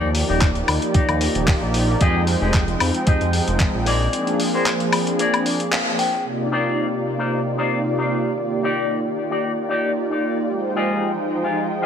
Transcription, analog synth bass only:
0.00 0.23 D#2 loud
0.30 0.63 D#1 loud
0.68 0.79 D#2 medium
1.09 1.28 D#2 medium
1.35 1.55 D#1 medium
1.62 1.96 A#1 loud
2.01 2.36 F2 loud
2.42 2.75 F1 loud
2.81 2.91 F2 medium
3.07 3.18 F2 soft
3.21 3.40 F2 medium
3.48 3.67 F1 medium
3.75 4.08 A#1 loud

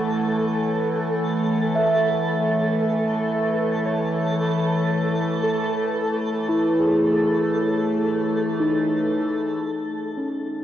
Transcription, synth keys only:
0.00 0.49 F#5 medium
1.75 3.65 E5 medium
3.86 5.75 C#5 medium
5.43 7.10 A4 medium
6.49 8.38 E4 medium
6.80 8.67 G#4 medium
7.11 8.96 A4 medium
8.60 10.13 D#4 medium
10.17 10.64 C#4 medium

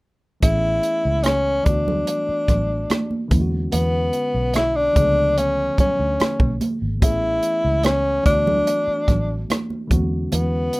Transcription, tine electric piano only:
0.40 1.62 E3 medium
0.40 1.63 A3 medium
0.40 1.65 B3 soft
0.40 1.67 C#4 medium
0.40 1.67 G#4 medium
1.63 3.26 E3 medium
1.63 3.27 A3 medium
1.63 3.28 B3 medium
1.67 3.28 D4 medium
1.67 3.29 F#4 medium
3.28 4.91 D3 medium
3.28 4.92 G#3 medium
3.28 4.93 B3 medium
3.33 4.93 C#4 medium
3.33 3.39 E4 medium
3.41 4.98 F#4 medium
4.93 6.96 F3 medium
4.93 6.97 A3 medium
4.93 6.98 B3 medium
4.98 6.99 D3 medium
4.98 7.00 G#4 medium
7.00 8.22 E3 medium
7.00 8.23 A3 medium
7.00 8.25 B3 soft
7.00 8.26 C#4 soft
7.00 8.26 G#4 medium
8.23 9.86 E3 medium
8.23 9.87 A3 medium
8.23 9.87 B3 medium
8.28 9.88 D4 medium
8.28 9.89 F#4 medium
9.87 10.79 D3 medium
9.87 10.79 G#3 medium
9.87 10.79 B3 medium
9.92 10.79 C#4 medium
9.92 10.79 F#4 medium

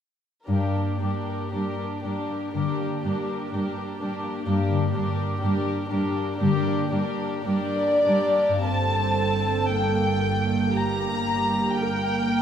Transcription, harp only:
0.48 4.38 G2 soft
0.75 2.27 A#3 soft
1.01 1.52 D5 soft
1.28 1.78 A#4 soft
1.53 3.03 D5 soft
1.79 3.27 A#4 soft
2.04 3.99 D4 soft
2.29 2.78 A#3 soft
2.54 4.68 D3 soft
2.79 4.21 A#3 soft
3.04 3.52 D5 soft
3.28 3.76 A#4 soft
3.53 4.92 D5 soft
3.77 5.15 A#4 soft
4.01 5.89 D4 soft
4.22 6.14 A#3 soft
4.46 8.36 G2 soft
4.70 6.40 D3 soft
4.93 5.40 D5 soft
5.16 5.64 A#4 soft
5.41 6.91 D5 soft
5.66 7.17 A#4 soft
5.91 8.05 D4 soft
6.15 6.65 A#3 soft
6.41 8.72 D3 soft
6.67 8.36 A#3 soft
6.92 7.44 D5 soft
7.18 7.74 A#4 soft
7.46 8.61 D5 soft
7.75 11.65 A#4 soft
8.06 11.96 D4 soft
8.37 8.52 A#3 soft
8.48 12.38 G2 soft
8.53 12.41 A#3 soft
8.53 12.41 G4 soft
8.62 12.41 D5 soft

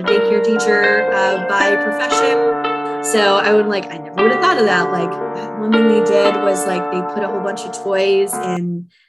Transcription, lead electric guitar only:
0.08 0.80 A#4 medium
0.84 1.60 C5 medium
1.61 2.13 D5 medium
2.12 2.51 A#4 medium
2.51 2.64 A4 medium
2.65 3.63 A4 medium
4.19 5.18 G4 medium
5.74 6.25 A#4 medium
6.25 7.77 A4 medium

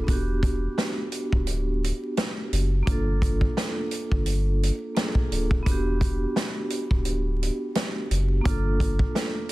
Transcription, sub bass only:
0.08 0.67 E1 loud
1.32 1.92 D1 medium
2.52 2.82 F#1 medium
2.87 3.47 G1 loud
4.12 4.71 G1 medium
5.31 5.61 D1 medium
5.66 6.26 E1 loud
6.91 7.50 D1 medium
8.11 8.40 F#1 loud
8.45 9.05 G1 loud

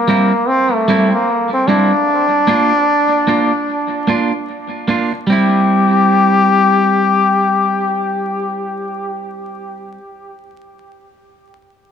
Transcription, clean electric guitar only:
0.08 0.31 G3 medium
0.08 0.32 C4 medium
0.08 0.32 E4 medium
0.88 1.11 G3 medium
0.88 1.12 C4 medium
0.88 1.12 E4 loud
1.68 1.91 G3 medium
1.68 1.92 C4 medium
1.68 1.92 E4 medium
1.93 muted clean electric guitar stroke medium
2.47 2.71 A#3 medium
2.47 2.71 D4 medium
2.47 2.72 F4 loud
3.27 3.51 A#3 medium
3.27 3.52 D4 medium
3.27 3.52 F4 medium
4.07 4.31 A#3 medium
4.07 4.32 D4 medium
4.07 4.32 F4 medium
4.88 5.11 A#3 medium
4.88 5.12 D4 medium
4.88 5.11 F4 medium
5.13 muted clean electric guitar stroke medium
5.27 9.97 G3 medium
5.27 9.99 C4 medium
5.32 10.00 E4 medium

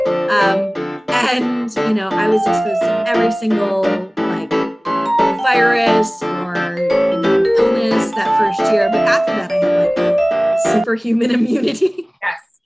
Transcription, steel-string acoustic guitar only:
0.05 0.26 D3 medium
0.05 0.26 F3 medium
0.05 0.26 C4 medium
0.05 0.26 D4 medium
0.05 0.26 A4 medium
0.41 0.51 D3 medium
0.41 0.51 F3 medium
0.41 0.51 C4 medium
0.41 0.51 D4 loud
0.41 0.51 A4 medium
0.75 0.95 D3 medium
0.75 0.95 F3 medium
0.75 0.95 C4 medium
0.75 0.95 D4 medium
0.75 0.95 A4 medium
1.08 1.19 D3 medium
1.08 1.19 F3 medium
1.08 1.19 C4 medium
1.08 1.19 D4 medium
1.08 1.19 A4 loud
1.41 1.62 D3 medium
1.41 1.62 F3 medium
1.41 1.62 C4 medium
1.41 1.62 D4 medium
1.41 1.62 A4 medium
1.76 1.87 D3 medium
1.76 1.87 F3 medium
1.76 1.87 C4 medium
1.76 1.87 D4 loud
1.76 1.87 A4 medium
2.11 2.31 D3 medium
2.11 2.31 F3 medium
2.11 2.31 C4 medium
2.11 2.31 D4 medium
2.11 2.31 A4 medium
2.46 2.56 D3 medium
2.46 2.56 F3 medium
2.46 2.56 C4 medium
2.46 2.56 D4 medium
2.46 2.57 A4 medium
2.81 3.00 A#2 medium
2.81 3.00 F3 medium
2.81 3.00 G#3 medium
2.81 3.00 D4 medium
2.81 3.00 F4 medium
2.81 3.00 A#4 medium
3.14 3.24 A#2 medium
3.14 3.24 F3 medium
3.14 3.24 G#3 loud
3.14 3.24 D4 medium
3.14 3.25 F4 medium
3.14 3.25 A#4 loud
3.50 3.69 A#2 medium
3.50 3.69 F3 medium
3.50 3.69 G#3 medium
3.50 3.69 D4 medium
3.50 3.69 F4 medium
3.50 3.69 A#4 medium
3.83 3.93 A#2 medium
3.83 3.93 F3 medium
3.83 3.93 G#3 medium
3.83 3.94 D4 medium
3.83 3.93 F4 loud
3.83 3.94 A#4 loud
4.17 4.37 A2 medium
4.17 4.36 E3 medium
4.17 4.37 G3 medium
4.17 4.37 C#4 medium
4.17 4.37 E4 medium
4.17 4.37 A4 medium
4.51 4.61 A2 medium
4.51 4.61 E3 loud
4.51 4.61 G3 medium
4.51 4.61 C#4 medium
4.51 4.61 E4 medium
4.51 4.61 A4 loud
4.85 5.05 A2 medium
4.85 5.05 E3 medium
4.85 5.05 G3 medium
4.85 5.05 C#4 medium
4.85 5.05 E4 medium
4.85 5.05 A4 medium
5.19 5.29 A2 medium
5.19 5.29 E3 medium
5.19 5.29 G3 loud
5.19 5.29 C#4 loud
5.19 5.29 E4 loud
5.19 5.29 A4 loud
5.53 5.73 D3 medium
5.53 5.73 F3 medium
5.53 5.73 C4 medium
5.53 5.73 D4 medium
5.53 5.73 A4 medium
5.86 5.97 D3 medium
5.86 5.97 F3 loud
5.86 5.97 C4 medium
5.86 5.97 D4 loud
5.86 5.97 A4 loud
6.21 6.41 D3 medium
6.21 6.41 F3 medium
6.21 6.41 C4 medium
6.21 6.41 D4 medium
6.21 6.41 A4 medium
6.55 6.66 D3 medium
6.55 6.66 F3 medium
6.55 6.66 C4 medium
6.55 6.66 D4 loud
6.55 6.66 A4 loud
6.90 7.09 A2 medium
6.90 7.10 E3 medium
6.90 7.09 G3 medium
6.90 7.10 C#4 medium
6.90 7.10 E4 medium
6.90 7.10 A4 medium
7.23 7.34 A2 loud
7.23 7.34 E3 medium
7.23 7.34 G3 loud
7.23 7.34 C#4 loud
7.23 7.34 E4 loud
7.23 7.34 A4 loud
7.57 7.77 A2 medium
7.57 7.77 E3 medium
7.57 7.77 G3 medium
7.57 7.78 C#4 medium
7.57 7.78 E4 medium
7.57 7.78 A4 medium
7.91 8.02 A2 medium
7.91 8.02 E3 loud
7.91 8.02 G3 loud
7.91 8.02 C#4 loud
7.91 8.02 E4 loud
7.91 8.02 A4 loud
8.25 8.45 D3 medium
8.25 8.45 F3 medium
8.25 8.45 C4 medium
8.25 8.46 D4 medium
8.25 8.45 A4 medium
8.59 8.70 D3 medium
8.59 8.70 F3 medium
8.59 8.70 C4 medium
8.59 8.70 D4 medium
8.59 8.70 A4 loud
8.92 9.13 D3 medium
8.92 9.13 F3 medium
8.92 9.13 C4 medium
8.92 9.13 D4 medium
8.92 9.14 A4 medium
9.27 9.38 D3 medium
9.27 9.38 F3 medium
9.27 9.38 C4 medium
9.27 9.38 D4 medium
9.27 9.38 A4 medium
9.62 9.82 G2 medium
9.62 9.82 D3 medium
9.62 9.82 F3 medium
9.62 9.82 A#3 medium
9.62 9.82 D4 medium
9.62 9.82 G4 medium
9.96 10.07 G2 medium
9.96 10.07 D3 medium
9.96 10.07 F3 medium
9.96 10.07 A#3 medium
9.96 10.07 D4 loud
9.96 10.07 G4 medium
10.31 10.51 G2 medium
10.31 10.51 D3 medium
10.31 10.51 F3 medium
10.31 10.51 A#3 medium
10.31 10.51 D4 medium
10.31 10.51 G4 medium
10.65 10.75 G2 medium
10.65 10.75 D3 medium
10.65 10.75 F3 medium
10.65 10.75 A#3 loud
10.65 10.76 D4 medium
10.65 10.75 G4 loud

